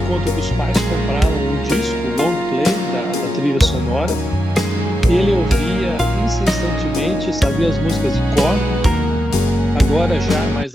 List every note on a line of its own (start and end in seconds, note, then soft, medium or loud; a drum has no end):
0.00 0.47 F#1 medium
0.00 0.26 F#3 loud
0.00 3.56 F#3 medium
0.00 0.26 A#3 loud
0.00 0.26 C#4 loud
0.00 7.38 C#4 medium
0.00 3.57 D#4 medium
0.00 0.27 F4 loud
0.00 3.56 F4 medium
0.00 0.25 G#4 loud
0.00 0.27 A#4 medium
0.00 3.56 A#4 medium
0.00 3.56 F5 medium
0.00 3.56 A#5 medium
0.26 0.72 F#3 medium
0.26 0.72 A#3 medium
0.26 0.72 C#4 medium
0.26 0.72 F4 medium
0.26 0.72 A#4 loud
0.26 closed hi-hat medium
0.51 1.22 A#1 medium
0.74 1.20 F#3 medium
0.74 1.67 G#3 medium
0.74 1.20 A#3 medium
0.74 1.20 C#4 medium
0.74 1.20 F4 medium
0.74 1.20 A#4 medium
0.74 snare loud
0.74 closed hi-hat medium
0.78 1.74 G#4 medium
1.22 2.18 C#2 medium
1.22 1.68 F#3 medium
1.22 1.68 A#3 medium
1.22 1.68 C#4 medium
1.22 1.68 F4 medium
1.22 1.68 A#4 medium
1.22 kick loud
1.22 closed hi-hat medium
1.70 2.15 F#3 loud
1.70 2.15 A#3 medium
1.70 2.15 C#4 medium
1.70 2.15 F4 medium
1.70 2.16 A#4 loud
1.70 2.20 A#4 medium
1.70 closed hi-hat loud
2.18 3.56 F#1 medium
2.18 2.63 F#3 medium
2.18 2.63 A#3 medium
2.18 2.64 C#4 medium
2.18 3.57 F4 medium
2.18 2.64 F4 medium
2.18 2.64 G#4 medium
2.18 3.57 F5 medium
2.18 closed hi-hat medium
2.65 3.11 F#3 medium
2.65 3.10 A#3 medium
2.65 3.11 C#4 medium
2.65 3.11 F4 medium
2.65 3.11 A#4 medium
2.65 snare loud
2.65 closed hi-hat loud
3.13 3.58 F#3 medium
3.13 3.58 A#3 medium
3.13 3.58 C#4 medium
3.13 3.58 F4 medium
3.13 3.59 G#4 medium
3.13 closed hi-hat medium
3.60 4.28 D#2 loud
3.60 7.37 D#3 medium
3.60 5.00 D#3 medium
3.60 7.38 F#3 medium
3.60 4.06 F#3 loud
3.60 7.38 A#3 medium
3.60 4.06 A#3 loud
3.60 4.06 C#4 loud
3.60 7.37 D#4 medium
3.60 4.06 D#4 loud
3.60 4.06 A#4 loud
3.60 7.37 C#5 medium
3.60 7.37 G#5 medium
3.60 kick loud
3.60 closed hi-hat loud
4.08 4.53 F#3 medium
4.08 4.54 A#3 medium
4.08 4.54 C#4 medium
4.08 4.54 D#4 medium
4.08 4.54 A#4 loud
4.08 closed hi-hat medium
4.32 5.05 F#2 medium
4.56 5.01 F#3 medium
4.56 5.48 G#3 medium
4.56 5.01 A#3 medium
4.56 5.01 C#4 medium
4.56 5.01 D#4 medium
4.56 5.54 G#4 medium
4.56 5.01 A#4 medium
4.56 snare loud
4.56 closed hi-hat loud
5.03 5.94 A#1 medium
5.03 5.49 F#3 medium
5.03 5.49 A#3 medium
5.03 5.49 C#4 medium
5.03 5.49 D#4 medium
5.03 5.49 A#4 medium
5.03 kick loud
5.03 closed hi-hat medium
5.51 5.96 F#3 loud
5.51 5.96 A#3 medium
5.51 5.96 C#4 medium
5.51 5.97 D#4 medium
5.51 5.96 A#4 medium
5.51 5.97 A#4 loud
5.51 kick medium
5.51 closed hi-hat loud
5.99 6.95 A#1 medium
5.99 6.44 F#3 medium
5.99 6.44 A#3 medium
5.99 6.44 C#4 medium
5.99 6.44 D#4 medium
5.99 6.43 F4 medium
5.99 6.44 A#4 medium
5.99 6.47 F5 medium
5.99 closed hi-hat medium
6.47 6.92 F#3 medium
6.47 6.92 A#3 medium
6.47 6.92 C#4 medium
6.47 7.38 D#4 medium
6.47 6.92 D#4 medium
6.47 6.92 F4 medium
6.47 7.42 D#5 loud
6.47 snare loud
6.47 closed hi-hat medium
6.94 7.39 F#1 medium
6.94 7.39 F#3 medium
6.94 7.40 A#3 medium
6.94 7.40 C#4 medium
6.94 7.40 D#4 medium
6.94 7.40 F4 medium
6.94 closed hi-hat medium
7.42 8.09 G#1 loud
7.42 8.81 G#2 medium
7.42 7.87 F#3 loud
7.42 9.30 G#3 medium
7.42 7.87 G#3 medium
7.42 7.87 B3 medium
7.42 8.33 C#4 medium
7.42 9.28 D#4 medium
7.42 9.30 D#4 medium
7.42 7.88 D#4 medium
7.42 9.30 F#4 medium
7.42 9.30 G#4 medium
7.42 9.28 G#4 medium
7.42 7.87 G#4 loud
7.42 8.38 C#5 medium
7.42 9.28 F#5 loud
7.42 kick loud
7.42 closed hi-hat loud
7.90 8.35 F#3 medium
7.90 8.35 G#3 medium
7.90 8.35 B3 medium
7.90 8.35 D#4 medium
7.90 8.35 B4 medium
7.90 closed hi-hat medium
8.14 8.81 B1 loud
8.37 8.82 F#3 medium
8.37 8.82 G#3 medium
8.37 8.82 B3 medium
8.37 8.82 D#4 medium
8.37 8.82 G#4 medium
8.37 8.85 B4 medium
8.37 snare loud
8.37 closed hi-hat loud
8.84 9.29 D#2 medium
8.84 9.30 B2 medium
8.84 9.30 F#3 medium
8.84 9.30 G#3 medium
8.84 10.64 A#3 medium
8.84 9.30 D#4 medium
8.84 10.64 A#4 medium
8.84 9.30 A#4 medium
8.84 kick medium
8.84 closed hi-hat medium
9.32 9.77 F#1 loud
9.32 9.78 F#3 loud
9.32 10.64 F#3 medium
9.32 9.78 G#3 medium
9.32 9.78 A#3 medium
9.32 10.64 C#4 medium
9.32 9.78 C#4 medium
9.32 10.64 C#4 medium
9.32 9.78 G#4 loud
9.32 10.64 G#4 medium
9.32 10.64 A#4 medium
9.32 10.64 F#5 medium
9.32 closed hi-hat loud
9.80 10.64 F#1 medium
9.80 10.25 F#3 medium
9.80 10.25 G#3 medium
9.80 10.25 A#3 medium
9.80 10.25 C#4 medium
9.80 10.25 G#4 medium
9.80 kick loud
9.80 closed hi-hat medium
10.28 10.64 F#3 loud
10.28 10.64 G#3 medium
10.28 10.64 A#3 medium
10.28 10.64 C#4 medium
10.28 10.64 G#4 loud
10.28 snare medium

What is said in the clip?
conta que os pais compraram o disco, o long play da, da trilha sonora, e ele ouvia incessantemente, sabia as músicas de cor. Agora, já mais